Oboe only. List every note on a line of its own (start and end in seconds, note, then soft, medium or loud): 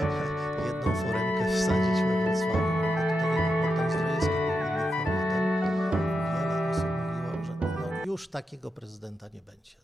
0.02 0.57 D5 loud
0.86 0.99 C#6 loud
1.01 1.15 A5 loud
1.13 1.42 B5 loud
1.40 1.69 A5 loud
1.70 2.25 B5 loud
2.27 2.33 A5 loud
2.42 2.56 B5 loud
2.54 2.82 C#6 loud
2.83 2.96 B5 loud
2.97 3.11 G5 medium
3.10 3.23 A5 loud
3.23 3.36 C#6 loud
3.36 3.49 B5 loud
3.50 3.63 C#6 loud
3.63 3.70 B5 loud
3.78 3.85 G5 loud
3.91 4.21 A5 loud
4.19 4.50 B5 loud
4.49 4.64 A5 loud
4.62 4.77 F#5 loud
4.76 4.91 G5 loud
4.92 5.05 B5 loud
5.05 5.62 A5 loud
5.62 5.69 F#5 medium
5.78 5.92 D5 medium
5.92 7.31 E5 loud
7.62 8.04 G5 medium